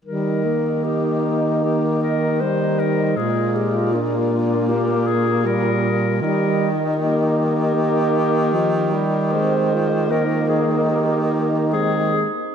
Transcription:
<<
  \new Staff \with { instrumentName = "Clarinet" } { \time 4/4 \key ees \major \tempo 4 = 77 bes'4 g'4 g'8 bes'8 c''8 bes'8 | aes'8 g'8 f'4 g'8 aes'8 bes'4 | bes'8 r8 g'2. | c''4 bes'8 aes'8 g'4 aes'8 r8 | }
  \new Staff \with { instrumentName = "Alto saxophone" } { \time 4/4 \key ees \major ees'2. ees'4 | f'4 d'8 d'8 f'2 | ees'2.~ ees'8 r8 | c'8 f'8 ees'2 c'8 r8 | }
  \new Staff \with { instrumentName = "Tenor saxophone" } { \clef bass \time 4/4 \key ees \major g8 bes4. bes4 g4 | aes4 bes2 g4 | g8 r8 bes4 bes4 f8 g8 | aes4 bes2 aes8 r8 | }
  \new Staff \with { instrumentName = "Baritone saxophone" } { \clef bass \time 4/4 \key ees \major ees1 | bes,1 | ees1~ | ees2.~ ees8 r8 | }
>>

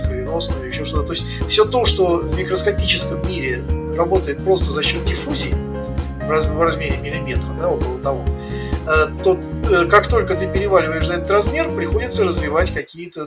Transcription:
<<
  \new Staff \with { instrumentName = "Upright piano" } { \time 4/4 \key ees \dorian \tempo 4 = 131 ees''8 des''8 c''8 des''8 c''4 aes'4 | aes'8 bes'4 ees''4 des''4 aes'8 | bes'2. aes'4 | aes'8 c''4 ees''4 des''4 c''8~ |
c''8 bes'8 aes'8 bes'8 aes'4. r8 | r4 bes'8 des''8 des''8 ees''4 ees''8 | des''4 bes'8 bes'4. c''4 | }
  \new Staff \with { instrumentName = "Clean electric guitar" } { \time 4/4 \key ees \dorian <aes, aes c' ees' aes'>8 des'16 ees'16 c'8 ees'8 aes8 aes'8 ees'8 c'8 | ees8 des'16 ees'16 des'8 ees'8 ges8 bes'8 ees'8 des'8 | ees8 ees'8 des'8 ees'8 ges8 bes'8 des'16 ees'16 des'8 | des8 f'4 f'8 aes8 aes'8 f'8 c'8~ |
c'8 ees'16 f'16 c'8 f'8 aes8 aes'8 ees'16 f'16 ees8 | ees8 ees'8 des'8 ees'8 ges8 bes'8 ees'8 des'8 | ees8 ees'8 des'8 ees'8 ges8 bes'8 ees'8 aes,8 | }
  \new Staff \with { instrumentName = "Steel-string acoustic guitar" } { \time 4/4 \key ees \dorian r1 | r1 | r1 | <des f aes c' aes'>8. <aes c' aes'>8. <f aes c' aes'>8 <f aes c' aes'>8 <f aes aes'>4 <f aes c' aes'>8 |
<des f aes c' aes'>8. <aes c' aes'>8. <f aes c' aes'>8 <f aes c' aes'>8 <f aes c' aes'>4 <ges des' ees' bes'>8 | <ees ges des' ees' bes'>8. <des' ees' bes'>8. <ges des' ees' bes'>8 <ges des' ees' bes'>8 <ges des' ees' bes'>4 <ges des' ees' bes'>8 | <ees ges des' ees' bes'>8. <des' ees' bes'>8. <ges des' ees' bes'>8 <ges des' ees' bes'>8 <ges des' ees' bes'>4 <aes c' ees' aes'>8 | }
  \new Staff \with { instrumentName = "Picked electric bass" } { \clef bass \time 4/4 \key ees \dorian aes,,4. bes,,4 bes,,4 aes,,8 | ees,8. des,16 des,8 ees,8 bes,,8 des,8 c,8 des,8 | ees,4. ees,4 des,4 c,8 | des,8. c,16 r8 des,8 aes,,8 c,8 bes,,8 c,8 |
des,4. des,4 c,4 ees,8~ | ees,8. ees,16 des,8 des,8 bes,,8 ges,,8 c,8 bes,,8 | ees,4. ges,4 ges,4 aes,,8 | }
  \new DrumStaff \with { instrumentName = "Drums" } \drummode { \time 4/4 <hh bd>8 hho8 <hh bd sn>8 hho8 <hh bd>8 hho8 <hh bd sn>8 hho8 | <hh bd>8 hho8 <hh bd sn>8 hho8 <hh bd>8 hho8 <hh bd sn>8 hho8 | <hh bd>8 hho8 <hh bd sn>8 hho8 <bd sn>16 sn16 sn16 sn16 <bd sn>16 sn16 sn16 sn16 | <hh bd>8 hho8 <hh bd sn>8 hho8 <hh bd>8 hho8 <hh bd sn>8 hho8 |
<hh bd>8 hho8 <hh bd sn>8 hho8 <hh bd>8 hho8 <hh bd sn>8 <hho bd>8 | hh8 hho8 <hh bd sn>8 hho8 <hh bd>8 hho8 <hh bd sn>8 hho8 | <hh bd>8 hho8 <hh bd sn>8 hho8 <hh bd>8 hho8 <hh bd sn>8 <hho bd>8 | }
>>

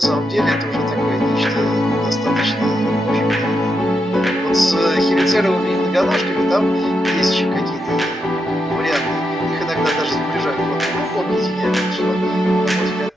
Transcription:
<<
  \new Staff \with { instrumentName = "String section" } { \time 4/4 \key a \mixolydian \tempo 4 = 128 << { <a b'>1~ | <a b'>1 | <fis a'>1~ | <fis a'>1 |
<e g'>1~ | <e g'>1 | <fis a'>1 | } \\ { cis'1~ | cis'1~ | cis'1~ | cis'1 |
d'1~ | d'1~ | d'1 | } >> }
  \new Staff \with { instrumentName = "Grand piano" } { \time 4/4 \key a \mixolydian <a, e b cis' a'>16 r8 <a, e b cis' b'>16 r8 <a, e b cis' a'>16 r16 <a, e b cis' a'>16 r16 <a, e b cis' a'>8 r16 <a, e b cis' a'>8. | <a, e b cis' a'>16 r8 <a, e b cis' b'>16 r8 <a, e b cis' a'>16 r16 <a, e b cis' a'>16 r16 <a, e b cis' a'>8 r16 <a, e b cis' a'>8. | <fis a cis' a'>16 r8 <fis a cis' b'>16 r8 <fis a cis' a'>16 r16 <fis a cis' a'>16 r16 <fis a cis' a'>8 r16 <fis a cis' a'>8. | <fis a cis' a'>16 r8 <fis a cis' b'>16 r8 <fis a cis' a'>16 r16 <fis a cis' a'>16 r16 <fis a cis' a'>8. <fis a cis' a'>8. |
<e b d' g'>16 r8 <e b d' a'>16 r8 <e b d' g'>16 r16 <e b d' g'>16 r16 <e b d' g'>8 r16 <e b d' g'>8. | <e b d' g'>16 r8 <e b d' a'>16 r8 <e b d' g'>16 r16 <e b d' g'>16 r16 <e b d' g'>8 r16 <e b d' g'>8. | <fis a d' a'>16 r8 <fis a d' b'>16 r8 <fis a d' a'>16 r16 <fis a d' a'>16 r16 <fis a d' a'>8 r16 <fis a d' a'>8. | }
  \new DrumStaff \with { instrumentName = "Drums" } \drummode { \time 4/4 r4 hc4 r4 hc4 | r4 hc4 r4 hc4 | r4 hc4 r4 hc4 | r4 hc4 r4 hc4 |
r4 hc4 r4 hc4 | r4 hc4 r4 hc4 | r4 hc4 r4 hc4 | }
>>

